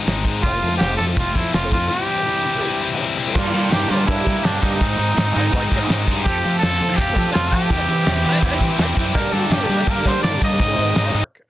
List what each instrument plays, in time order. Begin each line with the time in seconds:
0.07 fingered electric bass G#1, distorted electric guitar G#2 D#3 G#3 C4 D#4, snare, open hi-hat
0.25 distorted electric guitar G#2 D#3 G#3 C4 D#4, fingered electric bass G#2, kick, open hi-hat
0.42 fingered electric bass F1, distorted electric guitar F3 A3 C4 F4, trumpet F4, kick, open hi-hat
0.62 fingered electric bass F2, distorted electric guitar F3 A3 C4 F4, open hi-hat
0.77 fingered electric bass F1, distorted electric guitar F3 A3, trumpet G4, snare, open hi-hat
0.81 distorted electric guitar C4 F4
0.97 fingered electric bass F2, distorted electric guitar F3 A3 C4 F4, trumpet A4, open hi-hat
1.17 fingered electric bass F1, distorted electric guitar F3 A3 C4 F4, trumpet F4, kick, open hi-hat
1.35 fingered electric bass F2, distorted electric guitar F3 A3 C4 F4, trumpet E4, kick, open hi-hat
1.53 fingered electric bass F1, distorted electric guitar F3 A3 C4 F4, trumpet F4, snare, open hi-hat
1.71 fingered electric bass F2, distorted electric guitar F3 A3 C4 F4, trumpet F4, kick, open hi-hat
1.88 distorted electric guitar E3 G3 C4 E4, trumpet G4
2.08 distorted electric guitar E3 G3 C4 E4
2.26 distorted electric guitar E3 G3 C4 E4
2.44 distorted electric guitar E3 G3 C4 E4
2.62 distorted electric guitar E3 G3 C4 E4
2.81 distorted electric guitar E3 G3 C4 E4
2.99 distorted electric guitar E3 G3 C4 E4
3.16 distorted electric guitar E3 G3 C4 E4
3.35 distorted electric guitar G2 D3 G3 A#3 D4, fingered electric bass G2, trumpet F4, overdriven electric guitar G4, kick, crash
3.54 distorted electric guitar G2 D3 G3 A#3 D4, fingered electric bass G3, overdriven electric guitar G4, open hi-hat
3.71 distorted electric guitar G2 D3 G3 A#3 D4, fingered electric bass G2, trumpet G4, overdriven electric guitar G4, snare, open hi-hat
3.89 distorted electric guitar G2 D3 G3 A#3 D4, fingered electric bass G3, trumpet F4, overdriven electric guitar G4, open hi-hat
4.07 distorted electric guitar G2 D3 G3 A#3 D4, fingered electric bass G2, trumpet E4, overdriven electric guitar G4, kick, open hi-hat
4.25 distorted electric guitar G2 D3 G3 A#3 D4, fingered electric bass G3, overdriven electric guitar G4, kick, open hi-hat
4.44 distorted electric guitar G2 D3 G3 A#3 D4, fingered electric bass G2, trumpet D4, overdriven electric guitar G4, snare, open hi-hat
4.62 distorted electric guitar G2 D3 G3 A#3 D4, fingered electric bass G2, trumpet D#4, overdriven electric guitar G4, kick, open hi-hat
4.79 distorted electric guitar G#2 D#3 G#3 C4 D#4, fingered electric bass G#2, overdriven electric guitar G#4, kick, open hi-hat
4.97 distorted electric guitar G#2 D#3 G#3 C4 D#4, fingered electric bass G#2, overdriven electric guitar G#4, open hi-hat
5.16 distorted electric guitar G#2 D#3 G#3 C4 D#4, fingered electric bass G#2, overdriven electric guitar G#4, snare, open hi-hat
5.34 distorted electric guitar G#2 D#3 G#3 C4 D#4, fingered electric bass G#2, overdriven electric guitar G#4, open hi-hat
5.53 distorted electric guitar G#2 D#3 G#3 C4 D#4, fingered electric bass G#2, overdriven electric guitar G#4, kick, open hi-hat
5.71 distorted electric guitar G#2 D#3 G#3 C4 D#4, fingered electric bass G#2, overdriven electric guitar G#4, kick, open hi-hat
5.89 distorted electric guitar G#2 D#3 G#3 C4 D#4, fingered electric bass G#2, overdriven electric guitar G#4, snare, open hi-hat
6.06 fingered electric bass G2, distorted electric guitar G#2 D#3 G#3 C4 D#4, kick, open hi-hat
6.10 overdriven electric guitar G#4
6.24 fingered electric bass F2, distorted electric guitar F3 A3 C4 F4, trumpet G4, overdriven electric guitar A4, kick, open hi-hat
6.43 distorted electric guitar F3 A3 C4 F4, fingered electric bass F3, overdriven electric guitar A4, open hi-hat
6.59 distorted electric guitar F3 A3 C4 F4, trumpet A4, open hi-hat
6.63 fingered electric bass F2, overdriven electric guitar A4, snare
6.79 distorted electric guitar F3 A3 C4 F4, fingered electric bass F3, overdriven electric guitar A4, open hi-hat
6.96 fingered electric bass F2, distorted electric guitar F3 A3 C4 F4, trumpet G4, overdriven electric guitar A4, kick, open hi-hat
7.15 distorted electric guitar F3 A3 C4 F4, fingered electric bass F3, overdriven electric guitar A4, kick, open hi-hat
7.33 fingered electric bass F2, distorted electric guitar F3 A3 C4 F4, trumpet F4, overdriven electric guitar A4, snare, open hi-hat
7.49 distorted electric guitar F3 A3 C4 F4, fingered electric bass F3, trumpet G4, overdriven electric guitar A4, kick, open hi-hat
7.69 fingered electric bass E2, distorted electric guitar E3 G3 C4 E4, overdriven electric guitar G4, kick, open hi-hat
7.87 distorted electric guitar E3 G3 C4 E4, fingered electric bass E3, overdriven electric guitar G4, open hi-hat
8.05 fingered electric bass E2, distorted electric guitar E3 G3 C4 E4, overdriven electric guitar G4, snare, open hi-hat
8.24 distorted electric guitar E3 G3 C4 E4, fingered electric bass E3, overdriven electric guitar G4, open hi-hat
8.41 fingered electric bass E2, distorted electric guitar E3 G3 C4 E4, overdriven electric guitar G4, kick, open hi-hat
8.60 distorted electric guitar E3 G3 C4 E4, fingered electric bass E3, overdriven electric guitar G4, kick, open hi-hat
8.78 fingered electric bass E2, distorted electric guitar E3 G3 C4 E4, overdriven electric guitar G4, snare, open hi-hat
8.96 fingered electric bass F#2, distorted electric guitar E3 G3 C4 E4, overdriven electric guitar G4, kick, open hi-hat
9.13 distorted electric guitar G2 D3 G3 A#3 D4, fingered electric bass G2, string machine G4 A#4 D5 A#5, overdriven electric guitar G4, trumpet A#4, kick, open hi-hat
9.32 distorted electric guitar G2 D3 G3 A#3 D4, fingered electric bass G3, overdriven electric guitar G4, trumpet A4, open hi-hat
9.50 fingered electric bass G2, distorted electric guitar G2 D3 G3 A#3 D4, trumpet G4, overdriven electric guitar G4, snare, open hi-hat
9.69 distorted electric guitar G2 D3 G3 A#3 D4, fingered electric bass G3, overdriven electric guitar G4, open hi-hat
9.86 distorted electric guitar G2 D3 G3 A#3 D4, fingered electric bass G2, overdriven electric guitar G4, trumpet A#4, kick, open hi-hat
10.05 distorted electric guitar G2 D3 G3 A#3 D4, fingered electric bass G3, overdriven electric guitar G4, trumpet C5, kick, open hi-hat
10.23 distorted electric guitar G2 D3 G3 A#3 D4, fingered electric bass G2, overdriven electric guitar G4, trumpet D5, snare, open hi-hat
10.41 distorted electric guitar G2 D3 G3 A#3 D4, fingered electric bass G3, overdriven electric guitar G4, trumpet D#5, kick, open hi-hat
10.58 distorted electric guitar G#2 D#3 G#3 C4 D#4, fingered electric bass G#2, string machine G#4 C5 D#5 C6, overdriven electric guitar G#4, kick, open hi-hat
10.76 distorted electric guitar G#2 D#3 G#3 C4 D#4, fingered electric bass G#2, overdriven electric guitar G#4, open hi-hat
10.94 distorted electric guitar G#2 D#3 G#3 C4 D#4, fingered electric bass G#2, overdriven electric guitar G#4, snare, open hi-hat
11.13 distorted electric guitar G#2 D#3 G#3 C4 D#4, fingered electric bass G#2, overdriven electric guitar G#4, open hi-hat